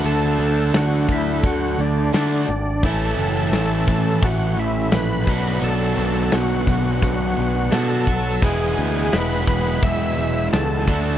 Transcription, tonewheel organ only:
\new Staff \with { instrumentName = "Tonewheel organ" } { \time 4/4 \key e \mixolydian \tempo 4 = 86 a'4 fis'8 e'8 fis'8 d'8 d'4 | a'4 a'4 fis'8 e'8 b'4 | a'4 fis'4 fis'4 a'4 | gis'4 b'8 b'8 e''4 a'4 | }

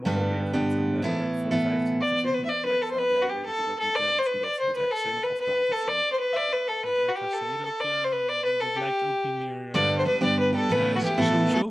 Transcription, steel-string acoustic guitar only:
\new Staff \with { instrumentName = "Steel-string acoustic guitar" } { \time 6/8 \key g \major \tempo 4. = 124 <g, d g b d' g'>4. <g, d g b d' g'>4. | <a, e b e' a'>4. <a, e b e' a'>4. | r2. | r2. |
r2. | r2. | r2. | r2. |
r2. | r2. | <g, d g b d' g'>4 <g b d' g'>8 <g, d g b d' g'>4 <g b d' g'>8 | <a, e a b e'>4 <e a b e'>8 <a, e a b e'>4 <a b e'>8 | }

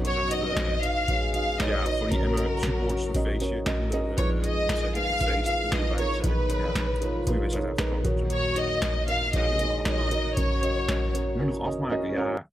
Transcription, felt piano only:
<<
  \new Staff \with { instrumentName = "Felt piano" } { \time 4/4 \key ges \major \tempo 4 = 116 <ees' ges' ces'' des''>8 <ees' ges' ces'' ees''>8 <ges' des''>8 <ees' ges' ces'' ees''>8 <ees' ges' ces'' des''>8 <ees' ges' ces'' ees''>8 <ees' ges' ces'' des''>8 <ees' ges' ces'' des''>8 | <des' ges' bes' des''>8 <des' ges' bes' ees''>8 <des' ges' bes' des''>8 <des' ges' bes' des''>8 <des' ges' bes' ees''>8 <des' ges' bes' des''>8 <des' ges' bes' ees''>8 <des' ges' bes' ees''>8 | <ees' f' aes' ces''>8 <ees' f' aes' ces''>8 <ees' f' aes' bes'>8 <ees' f' aes' ces''>8 <ees' f' aes' ces''>8 <ees' f' aes' ces''>8 <ees' f' aes' ces''>8 <ees' f' aes' bes'>8 | <ees' aes' bes' ces''>8 <ees' aes' bes' des''>8 <ees' aes' bes' des''>8 <ees' aes' bes' des''>8 <ees' aes' bes' ces''>8 <ees' aes' bes' des''>8 <ees' aes' bes' ces''>8 <ees' ges' bes' des''>8~ |
<ees' ges' bes' des''>8 <ees' ges' bes' des''>8 <ees' ges' bes' des''>8 <ees' ges' bes' ees''>8 <ees' ges' bes' des''>8 <ees' ges' bes' des''>8 <ees' ges' bes' des''>8 <ees' ges' bes' ees''>8 | <des' ges' bes' des''>8 <des' ges' bes' ees''>8 <des' ges' bes' ees''>8 <des' ges' bes' des''>8 <des' ges' bes' des''>8 <des' ges' bes' ees''>8 <des' ges' bes' ees''>8 <des' ges' bes' des''>8 | }
  \new Staff \with { instrumentName = "Felt piano" } { \clef bass \time 4/4 \key ges \major <ces, ges,>2.~ <ces, ges,>8 r8 | <ges, des>1 | <f, f>1 | <ces, ces>2.~ <ces, ces>8 <ees, bes,>8~ |
<ees, bes,>2.~ <ees, bes,>8 r8 | <ges, des>1 | }
>>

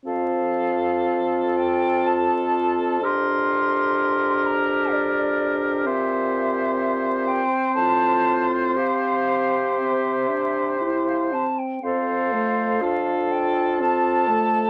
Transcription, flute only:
\new Staff \with { instrumentName = "Flute" } { \time 3/4 \key f \major \tempo 4 = 61 f''4. g''8 a''4 | c'''4. bes''8 d''4 | e''4. g''8 a''8. r16 | f''4 e''4~ e''16 f''16 a''16 g''16 |
f''4. g''8 a''4 | }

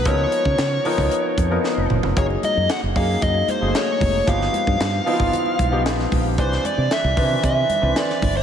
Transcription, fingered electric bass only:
\new Staff \with { instrumentName = "Fingered electric bass" } { \clef bass \time 4/4 \key des \major \tempo 4 = 114 des,8 r16 des16 des8 r16 des,16 r8 f,8 r16 f,,16 ges,,16 f,,16 | ges,,8 r16 ges,16 r16 ges,,16 ges,8 ges,8 r16 ges,,16 r8 f,,8 | g,,8 r16 g,16 g,8 r16 g,,16 r8 b,,8 ais,,8 ais,,8 | c,8 r16 c16 r16 c,16 c8 c8 r16 c,16 r8 g,,8 | }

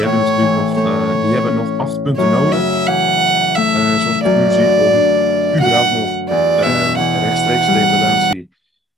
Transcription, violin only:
\new Staff \with { instrumentName = "Violin" } { \time 3/4 \key d \major \tempo 4 = 87 cis''4 cis''4. r8 | cis''8 e''8 fis''4 e''4 | d''2 fis''8. r16 | d''8 e''8 fis''2 | }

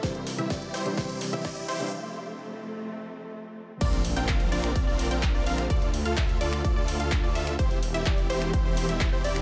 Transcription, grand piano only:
\new Staff \with { instrumentName = "Grand piano" } { \clef bass \time 4/4 \key bes \lydian \tempo 4 = 127 <c e g c'>8. <c e g c'>16 r8. <c e g d'>16 <c e g c'>8. <c e g c'>16 r8. <c e g d'>16 | r1 | r1 | r1 |
r1 | }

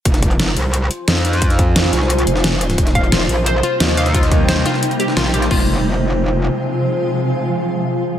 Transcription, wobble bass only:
\new Staff \with { instrumentName = "Wobble bass" } { \clef bass \time 4/4 \key f \minor \tempo 4 = 176 f,,4. c,4 r8 f,4~ | f,4. c,4 f,,4. | ees,,4. bes,,4 r8 ees,4~ | ees,4. r4. bes,,4 |
f,,2. r4 | r1 | }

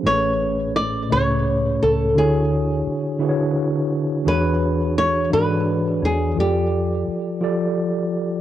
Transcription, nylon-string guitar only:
\new Staff \with { instrumentName = "Nylon-string guitar" } { \time 6/8 \key a \major \tempo 4. = 57 cis''4 d''8 cis''4 a'8 | gis'2~ gis'8 r8 | b'4 cis''8 b'4 gis'8 | g'2~ g'8 r8 | }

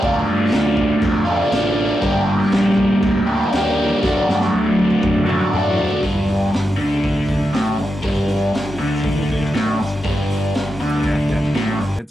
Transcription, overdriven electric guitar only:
\new Staff \with { instrumentName = "Overdriven electric guitar" } { \clef bass \time 4/4 \key g \minor \tempo 4 = 120 <d a d' f'>2~ <d a d' f'>8 <d a d' f'>8 <d a d' f'>4 | <g, d g bes d' g'>2~ <g, d g bes d' g'>8 <g, d g bes d' g'>8 <g, d g bes d' g'>4 | <d fis a d' fis'>2~ <d fis a d' fis'>8 <d fis a d' fis'>8 <d fis a d' fis'>4 | g,4 g,8 d4. a,8 g,8 |
g,4 g,8 d4. a,8 g,8 | g,4 g,8 d4. a,8 g,8 | }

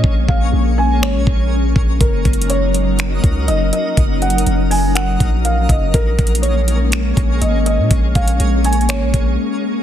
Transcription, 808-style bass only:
\new Staff \with { instrumentName = "808-style bass" } { \clef bass \time 4/4 \key ais \phrygian \tempo 4 = 122 ais,,8 ais,,8 ais,,4 gis,,16 ais,,16 ais,,4 ais,,8 | fis,,8 fis,,2 cis,8 fis,,8 r8 | fis,,4 fis,,4. ais,,4 fis,,8 | ais,,8 ais,,2 ais,,8 gis,,8. ais,16 |
ais,,8 ais,,8 ais,,4 gis,,16 ais,,16 ais,,8 r4 | }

